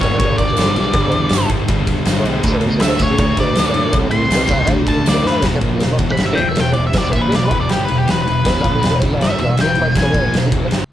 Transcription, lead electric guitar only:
0.01 0.17 C#5 loud
0.19 0.38 C#5 loud
0.38 1.47 D5 loud
2.81 2.99 E5 loud
3.03 3.18 C#5 loud
3.20 3.37 C#5 loud
3.40 3.93 D5 loud
4.11 4.66 C6 loud
4.88 5.06 A5 loud
5.09 5.27 D5 loud
5.27 5.44 B4 loud
6.12 6.21 B5 loud
6.26 6.35 E5 loud
6.35 6.49 G5 medium
6.49 6.60 E5 medium
6.60 6.71 G5 medium
6.73 6.84 D5 medium
6.87 6.97 E5 medium
6.98 7.12 D5 medium
7.12 7.22 E5 loud
7.22 7.33 B4 medium
7.35 7.45 D5 medium
7.45 7.57 B4 medium
7.61 7.71 D5 medium
7.70 7.82 G4 medium
7.84 7.96 B4 medium
7.98 8.09 G4 medium
8.10 8.21 B4 medium
8.22 8.95 B4 medium
9.22 9.39 E5 loud
9.40 9.58 E5 loud
9.61 9.97 G5 medium
9.98 10.34 G#5 loud

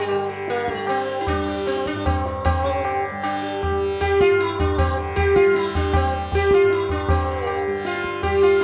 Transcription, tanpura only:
0.00 1.92 G2 medium
0.00 0.12 D3 medium
0.00 0.73 G3 medium
0.12 2.50 D3 medium
0.73 1.32 G3 medium
1.32 3.11 G3 medium
1.92 4.30 G2 medium
2.51 4.88 D3 medium
3.11 3.70 G3 medium
3.70 5.45 G3 medium
4.30 6.62 G2 medium
4.88 7.09 D3 medium
5.45 6.04 G3 medium
6.04 7.67 G3 medium
6.62 8.63 G2 medium
7.09 8.63 D3 medium
7.67 8.25 G3 medium
8.25 8.63 G3 medium

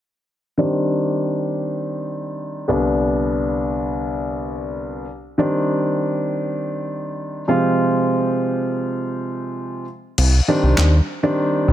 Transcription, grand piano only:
0.58 2.64 D#3 medium
0.58 2.64 G3 medium
0.58 2.64 C4 medium
0.58 2.64 D4 medium
2.68 5.04 C2 medium
2.68 5.04 D3 medium
2.68 5.04 G3 medium
2.68 5.04 B3 medium
2.68 5.04 D4 medium
5.38 7.44 D#3 medium
5.38 7.44 G3 medium
5.38 7.44 C4 medium
5.38 7.45 D4 medium
7.48 9.84 C3 medium
7.48 9.84 F3 medium
7.48 9.84 G#3 medium
7.48 9.84 C4 medium
7.48 9.84 F4 medium
10.48 10.93 D#3 medium
10.48 10.93 G3 medium
10.48 10.93 C4 medium
10.48 10.93 D4 medium
11.23 11.68 D#3 medium
11.23 11.68 G3 medium
11.23 11.68 C4 medium
11.23 11.68 D4 medium

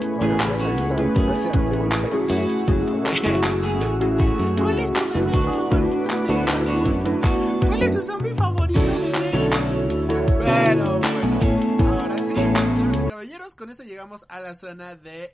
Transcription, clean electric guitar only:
0.21 0.40 B3 medium
0.21 0.40 C#4 medium
0.21 0.41 G#4 medium
0.58 0.87 B3 medium
0.58 0.88 C#4 medium
0.58 0.88 F#4 medium
1.15 1.82 B3 medium
1.15 1.83 C#4 medium
1.15 1.83 G#4 medium
2.28 3.05 A3 medium
2.28 3.06 E4 medium
2.28 3.06 F#4 loud
3.24 3.43 A3 medium
3.24 3.44 E4 medium
3.24 3.44 F#4 loud
3.63 3.91 A3 medium
3.63 3.92 E4 medium
3.63 3.92 G#4 medium
4.18 4.86 A3 medium
4.18 4.86 E4 medium
4.18 4.87 F#4 medium
5.32 6.09 B3 medium
5.32 6.09 D4 medium
5.32 6.10 F#4 loud
6.28 6.47 B3 medium
6.28 6.48 D4 medium
6.28 6.48 F#4 loud
6.66 6.95 B3 medium
6.66 6.95 D4 medium
6.66 6.96 F#4 medium
7.22 7.90 B3 medium
7.22 7.90 D4 medium
7.22 7.91 F#4 medium
8.74 8.95 C#4 loud
8.74 8.95 D4 loud
8.74 8.95 E4 loud
8.74 8.96 A4 loud
9.13 muted clean electric guitar stroke soft
9.32 9.89 C#4 medium
9.32 9.89 D4 medium
9.32 9.90 E4 medium
9.32 9.90 A4 medium
10.46 10.65 C#4 loud
10.46 10.65 D4 loud
10.46 10.66 E4 loud
10.46 10.66 A4 loud
10.85 muted clean electric guitar stroke soft
11.03 11.40 C#4 medium
11.03 11.41 D4 medium
11.03 11.42 E4 medium
11.03 11.41 A4 loud
11.40 12.02 B3 medium
11.40 12.03 C#4 medium
11.40 12.03 G#4 medium
11.40 12.03 A4 loud
12.17 muted clean electric guitar stroke soft
12.36 12.93 B3 medium
12.36 12.93 C#4 medium
12.36 12.93 G#4 medium
12.36 12.94 A4 loud

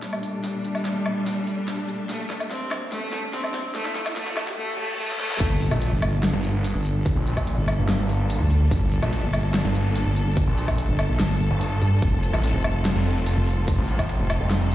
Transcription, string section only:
0.00 4.54 A#2 medium
0.00 4.53 G3 medium
0.00 4.54 A3 medium
0.00 4.54 D4 medium
5.40 11.98 G3 medium
5.40 11.98 A#3 medium
5.40 11.98 D4 medium
5.40 14.74 A4 medium
12.02 14.74 G3 medium
12.02 14.74 C4 medium
12.02 14.74 F4 medium

